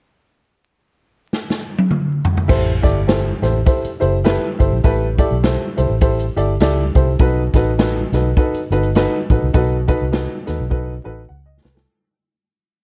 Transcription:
1.33 snare
1.50 snare
1.78 high tom
1.91 mid tom
2.25 floor tom
2.37 floor tom
2.48 fingered electric bass A1, upright piano A2 E4 G4 A4 C5, kick, crash
2.82 fingered electric bass G1, upright piano E4 G4 A4 D5, kick, snare, closed hi-hat
3.07 upright piano E4 G4 A4 C5, snare, closed hi-hat
3.42 fingered electric bass A1, upright piano E4 G4 A4 C5, snare, closed hi-hat
3.66 upright piano E4 G4 A4 C5, kick, closed hi-hat
3.85 muted fingered electric bass stroke, closed hi-hat
4.00 fingered electric bass F#1, upright piano E4 G4 A4 C5, closed hi-hat
4.24 upright piano E4 G4 A4 B4, snare, closed hi-hat
4.59 fingered electric bass G1, upright piano E4 G4 A4 C5, kick, closed hi-hat
4.72 fingered electric bass A#1
4.84 fingered electric bass A1, upright piano A2 E4 G4 A4 B4, kick, closed hi-hat
5.18 upright piano E4 G4 A4 D5, kick, closed hi-hat
5.31 fingered electric bass B1
5.43 upright piano E4 G4 A4 C5, snare, closed hi-hat
5.77 fingered electric bass C2, upright piano E4 G4 A4 C5, closed hi-hat
5.90 fingered electric bass A1
6.01 upright piano E4 G4 A4 C5, kick, closed hi-hat
6.19 closed hi-hat
6.36 fingered electric bass G1, upright piano E4 G4 A4 D5, closed hi-hat
6.60 fingered electric bass C#2, upright piano E4 G4 A4 D5, snare, closed hi-hat
6.95 fingered electric bass C2, upright piano E4 G4 A4 C5, kick, closed hi-hat
7.19 fingered electric bass B1, upright piano B2 D#4 F#4 A4 B4, kick, closed hi-hat
7.54 fingered electric bass A1, upright piano D#4 F#4 A4 B4, kick, snare, closed hi-hat
7.78 upright piano D#4 F#4 A4 B4, snare, closed hi-hat
8.12 fingered electric bass B1, upright piano D#4 F#4 A4 B4, snare, closed hi-hat
8.37 upright piano D#4 F#4 A4 B4, kick, closed hi-hat
8.54 muted fingered electric bass stroke, closed hi-hat
8.70 fingered electric bass G1, upright piano D#4 F#4 A4 B4, closed hi-hat
8.83 closed hi-hat
8.95 upright piano D#4 F#4 A4 B4, snare, closed hi-hat
9.30 fingered electric bass A1, upright piano D#4 F#4 A4 B4, kick, closed hi-hat
9.42 fingered electric bass C2
9.53 fingered electric bass B1, upright piano B2 D#4 F#4 A4 B4, kick, closed hi-hat
9.88 upright piano D#4 F#4 A4 B4, kick, closed hi-hat
10.02 fingered electric bass C2
10.12 upright piano D#4 F#4 A4 B4, snare, closed hi-hat
10.46 fingered electric bass D#2, upright piano D#4 F#4 A4 B4, snare, closed hi-hat
10.60 fingered electric bass B1
10.70 upright piano D#4 F#4 A4 B4, kick
11.04 fingered electric bass A1, upright piano D#4 F#4 A4 B4
11.29 fingered electric bass C#2, upright piano F#5
11.46 upright piano D#5
11.63 fingered electric bass C2, upright piano B4, snare
11.75 upright piano A4, snare

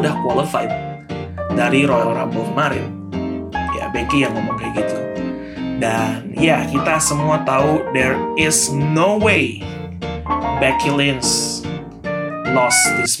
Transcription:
Already playing: upright bass G1, steel-string acoustic guitar D3 F3 A#3 D4 G4, upright piano F3 A3 A#3 G5
0.16 upright piano A#5
0.29 upright bass A#1, steel-string acoustic guitar D3 F3 A#3 D4 G4, upright piano G5
0.57 upright piano F5
0.66 upright bass D2, steel-string acoustic guitar D3 F3, upright piano E5
0.70 steel-string acoustic guitar A#3 D4 G4, upright piano F5
1.09 upright bass F2, steel-string acoustic guitar D3 F3 A#3 D4 G4
1.38 upright piano D5
1.49 upright bass G2, steel-string acoustic guitar D3 G3 A#3 D#4 G4, upright piano F3 G3 D4 D#5
1.65 upright piano D5
1.90 upright bass C3, steel-string acoustic guitar D3 G3 A#3 D#4 G4, upright piano A#4
2.31 upright bass A#2, steel-string acoustic guitar D3 G3 A#3 D#4 G4
2.71 upright bass G2, steel-string acoustic guitar D3 G3 A#3 D#4 G4
3.12 upright bass F2, steel-string acoustic guitar F3 C4 D#4 A4, upright piano G3 A3 D#4
3.52 upright bass D#2, steel-string acoustic guitar F3 C4 D#4 A4, upright piano G#5
3.68 upright piano C#6
3.82 upright piano G#5
3.94 upright bass D2, steel-string acoustic guitar F3 C4 D#4 A4, upright piano G#5
4.09 upright piano C#6
4.20 upright piano G3 A3 D#4 G#5, muted upright bass stroke
4.35 upright bass C2, steel-string acoustic guitar F3 C4 D#4 A4, upright piano G#5
4.50 upright piano C#6
4.64 upright piano G#5
4.75 upright bass A1, steel-string acoustic guitar F3 C4 D#4 A4, upright piano G3 A3 D#4 C5 D#5
5.15 upright bass A#1, steel-string acoustic guitar F3 C4 D#4 A4
5.56 upright bass C2, steel-string acoustic guitar F3 C4 D#4 A4
5.83 upright piano G3 A3 D#4, muted upright bass stroke
5.96 upright bass A1, steel-string acoustic guitar F3 C4 D#4 A4
6.37 upright bass E2, steel-string acoustic guitar E3 G3 C4 E4 A#4, upright piano E3 A#3 D4
6.75 upright bass C2, steel-string acoustic guitar E3 G3 C4 E4 A#4, upright piano D6
6.80 upright piano D#6
6.93 upright piano C#6
7.06 upright piano C6
7.18 upright bass D2, steel-string acoustic guitar E3 G3 C4 E4 A#4, upright piano A#5
7.33 upright piano G#5
7.47 upright piano D#5
7.58 upright bass E2, steel-string acoustic guitar E3 G3 C4 E4 A#4, upright piano C#5
7.73 upright piano C5
7.86 upright piano A#4, muted upright bass stroke
7.98 upright bass F2, steel-string acoustic guitar F3 A#3 D#4 F4 A#4, upright piano G3 A#3 D#4 G#4
8.14 upright piano A#4
8.26 muted upright bass stroke
8.39 upright bass A2, steel-string acoustic guitar F3 A#3 D#4 F4 A#4
8.66 upright piano G3 A#3 D#4, muted upright bass stroke
8.80 upright bass A#2, steel-string acoustic guitar F3 A#3 D#4 F4 A#4
9.20 upright bass G2, steel-string acoustic guitar F3 A#3 D#4 F4 A#4
9.61 upright bass F2, steel-string acoustic guitar D3 F3 A#3 D4 A4
10.02 upright bass D#2, steel-string acoustic guitar D3 F3 A#3 D4 A4
10.26 upright piano A3 C4 D4 A5 C6
10.30 upright piano C#6
10.41 upright bass D2, steel-string acoustic guitar D3 F3 A#3 D4 A4, upright piano F5 A#5
10.56 upright piano F5 G#5
10.70 upright piano A#5
10.81 upright bass C2, steel-string acoustic guitar D3 F3 A#3 D4 A4
11.22 upright bass A#1, steel-string acoustic guitar D3 F3 A#3 D4 A4, upright piano A#3 D4 F4 A4 A#4
11.63 upright bass A1, steel-string acoustic guitar D3 F3 A#3 D4 A4
12.04 upright bass A#1, steel-string acoustic guitar D3 F3 A#3 D4 A4, clarinet D5
12.30 clarinet D#5
12.45 upright bass D2, steel-string acoustic guitar D3 F3 A#3 D4 A4, clarinet F5
12.70 clarinet F#5
12.84 upright bass G2, steel-string acoustic guitar D3 F3 A#3 D4 G4, upright piano A#3 D4 F4 G4 A4, clarinet F5

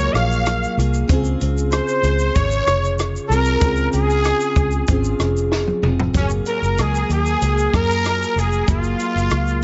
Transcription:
Already playing: steel-string acoustic guitar F#3 A#3 F4 G#4, trumpet C#5
0.13 fingered electric bass A#1, trumpet F5, cross-stick, closed hi-hat, shaker
0.32 shaker
0.46 cross-stick, closed hi-hat, shaker
0.64 shaker
0.77 fingered electric bass C2, steel-string acoustic guitar A#3 F4 G#4, closed hi-hat, shaker
0.94 shaker
1.07 fingered electric bass C#2, steel-string acoustic guitar C#3 C4, kick, closed hi-hat, shaker
1.12 steel-string acoustic guitar F4 G#4
1.24 shaker
1.41 fingered electric bass C#2, closed hi-hat, shaker
1.58 shaker
1.71 trumpet C5, cross-stick, closed hi-hat, shaker
1.88 shaker
2.03 fingered electric bass C#2, closed hi-hat, shaker
2.19 shaker
2.35 fingered electric bass G#1, steel-string acoustic guitar C#3 F4 G#4, trumpet C#5, kick, closed hi-hat, shaker
2.51 shaker
2.67 fingered electric bass F1, cross-stick, closed hi-hat, shaker
2.84 shaker
2.99 cross-stick, closed hi-hat, shaker
3.16 shaker
3.28 fingered electric bass C2, steel-string acoustic guitar F4 G#4, trumpet A#4, closed hi-hat, shaker
3.33 steel-string acoustic guitar C4
3.45 shaker
3.59 fingered electric bass C#2, steel-string acoustic guitar C#3 C4, kick, closed hi-hat, shaker
3.64 steel-string acoustic guitar F4 G#4
3.76 shaker
3.93 fingered electric bass C#2, trumpet G#4, closed hi-hat, shaker
4.10 shaker
4.25 cross-stick, closed hi-hat, shaker
4.40 shaker
4.56 fingered electric bass C#2, kick, closed hi-hat, shaker
4.71 shaker
4.88 fingered electric bass G#1, steel-string acoustic guitar C#3 C4 F4, kick, closed hi-hat, shaker
4.92 steel-string acoustic guitar G#4
5.04 shaker
5.19 fingered electric bass F1, cross-stick, closed hi-hat, shaker
5.37 shaker
5.52 snare
5.67 high tom
5.82 fingered electric bass F1, steel-string acoustic guitar C4 F4 G#4, mid tom
6.00 floor tom
6.13 fingered electric bass F#1, steel-string acoustic guitar F#3 A#3, trumpet C#4, kick, closed hi-hat, shaker
6.18 steel-string acoustic guitar F4 G#4
6.30 shaker
6.46 trumpet A#4, closed hi-hat, shaker
6.62 fingered electric bass F#1, shaker
6.78 fingered electric bass C#2, trumpet G#4, cross-stick, closed hi-hat, shaker
6.95 shaker
7.09 fingered electric bass D#2, trumpet G#4, closed hi-hat, shaker
7.26 shaker
7.40 fingered electric bass C#2, steel-string acoustic guitar F#3 A#3 F4, closed hi-hat, shaker
7.44 steel-string acoustic guitar G#4
7.58 shaker
7.74 fingered electric bass F#2, trumpet A#4, kick, cross-stick, closed hi-hat, shaker
7.91 shaker
8.03 steel-string acoustic guitar F#3 A#3 F4 G#4, cross-stick, closed hi-hat, shaker
8.23 shaker
8.36 fingered electric bass F1, trumpet G#4, closed hi-hat, shaker
8.52 shaker
8.66 fingered electric bass F#1, steel-string acoustic guitar F#3 A#3, trumpet F4, kick, closed hi-hat, shaker
8.73 steel-string acoustic guitar G#4
8.84 shaker
9.00 closed hi-hat, shaker
9.15 fingered electric bass F#1, shaker
9.31 fingered electric bass C#2, cross-stick, closed hi-hat, shaker
9.47 shaker

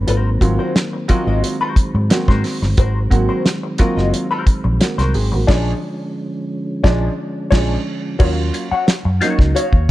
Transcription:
Already playing: tonewheel organ D#3 F#3 A#3 C4
0.07 fingered electric bass G#1, hollow-body jazz guitar F#4 A#4 C5, closed hi-hat
0.41 fingered electric bass G#1, upright piano F#3 A#3 C4 F4, muted hollow-body jazz guitar stroke, kick, closed hi-hat
0.59 hollow-body jazz guitar F#4 A#4 C5
0.76 muted hollow-body jazz guitar stroke, snare, closed hi-hat
0.93 muted hollow-body jazz guitar stroke
1.08 upright piano F#3 A#3 C4 F4, hollow-body jazz guitar F#4 A#4 D#5, muted fingered electric bass stroke, kick, closed hi-hat
1.27 fingered electric bass G#1, hollow-body jazz guitar F#4 A#4 D#5
1.43 tonewheel organ G#3, muted hollow-body jazz guitar stroke, closed hi-hat
1.61 hollow-body jazz guitar F#4 A#4 C5
1.76 muted fingered electric bass stroke, muted hollow-body jazz guitar stroke, kick, closed hi-hat
1.95 fingered electric bass G#2, muted hollow-body jazz guitar stroke
2.10 upright piano F#3 A#3 C4 F#4, muted hollow-body jazz guitar stroke, snare, closed hi-hat
2.28 fingered electric bass G#2, hollow-body jazz guitar F#4 A#4 C5, kick, snare
2.44 muted hollow-body jazz guitar stroke, snare, open hi-hat
2.62 fingered electric bass G1, muted hollow-body jazz guitar stroke, snare
2.77 fingered electric bass G#1, hollow-body jazz guitar F#4 A#4 C5, kick, closed hi-hat
3.10 fingered electric bass G#1, upright piano F#3 A#3 C4 F#4, muted hollow-body jazz guitar stroke, kick, closed hi-hat
3.29 hollow-body jazz guitar F#4 A#4 C5
3.45 muted hollow-body jazz guitar stroke, snare, closed hi-hat
3.63 muted hollow-body jazz guitar stroke
3.78 upright piano F#3 A#3 C4 F4, hollow-body jazz guitar F#4 A#4 D#5, muted fingered electric bass stroke, kick, snare, closed hi-hat
3.97 fingered electric bass F#1, hollow-body jazz guitar F#4 A#4 D#5, snare
4.13 muted hollow-body jazz guitar stroke, closed hi-hat
4.31 hollow-body jazz guitar F#4 A#4 C5
4.46 muted hollow-body jazz guitar stroke, muted fingered electric bass stroke, kick, closed hi-hat
4.64 fingered electric bass A#1, muted hollow-body jazz guitar stroke
4.80 upright piano A#3 F#4, muted hollow-body jazz guitar stroke, snare, closed hi-hat
4.98 fingered electric bass C2, hollow-body jazz guitar F#4 A#4 C5, upright piano A#4, snare, closed hi-hat
5.14 fingered electric bass G#1, upright piano C4 G#4, muted hollow-body jazz guitar stroke, open hi-hat
5.32 fingered electric bass A1, upright piano A#3 F#4, muted hollow-body jazz guitar stroke
5.47 fingered electric bass A#1, tonewheel organ D3 F3 C#4, upright piano F3 G#3 C#4 D4, hollow-body jazz guitar D4 G#4 C#5, kick, snare, crash
6.84 fingered electric bass A#1, upright piano F3 G#3 C#4 D4, hollow-body jazz guitar D4 G#4 D5, kick, snare
7.51 fingered electric bass A#1, upright piano F3 G#3 C#4 D4, hollow-body jazz guitar D4 G#4 C#5, kick, snare, crash
8.19 fingered electric bass D#2, upright piano F#3 A#3 C#4 F4, hollow-body jazz guitar F#4 C#5 F5, kick, crash
8.54 muted hollow-body jazz guitar stroke, closed hi-hat
8.71 hollow-body jazz guitar F#4 C#5 F#5, muted fingered electric bass stroke
8.87 muted hollow-body jazz guitar stroke, snare, closed hi-hat
9.05 fingered electric bass F#2, muted hollow-body jazz guitar stroke
9.21 upright piano F#3 A#3 C#4 D#4, hollow-body jazz guitar F#4 C#5 F#5, snare, closed hi-hat
9.39 fingered electric bass C#2, muted hollow-body jazz guitar stroke, kick, snare
9.55 hollow-body jazz guitar F#4 C#5 F5, closed hi-hat
9.73 fingered electric bass D#2, kick

